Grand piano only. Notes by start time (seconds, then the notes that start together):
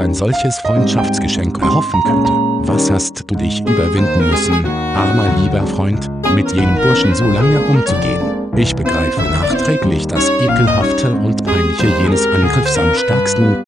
0.32 F5
0.65 D#5
0.76 G#2 G3 C4
0.98 G5
1.61 G#2 G3 C4 C6
1.94 A#5
2.04 A#2 G#3 C#4
2.25 A#5
2.68 D#3 G3 C#4
3.35 G#2
3.65 G#3 C4 G4
3.97 D#2
4.30 G#3 C4 G4
4.64 D#2
4.96 F#3 C#4 D#4
5.27 D2 F#3
5.60 F#3 G#3 C4 D4
5.93 C#2
6.24 E3 B3 C#4
6.58 G#1
6.90 E3 B3 C#4
7.21 A#1
7.54 G#3 A#3 C4 D4
7.88 F1 F2
8.20 G#3 A#3 C4 D4
8.53 C2 E3
8.84 B3 C4 E4
9.17 G1
9.49 B3 C4 E4
9.82 D#2 G3
10.15 G3 C#4 D#4
10.48 A#1 A#2
10.80 G3 C#4 D#4
11.12 G#2 C4
11.46 G#3 C4 G4
11.79 D#2 G3
12.11 G#3 C4 G4
12.43 D2
12.76 C4 D4 F4
13.09 G2
13.41 G3 B3 F4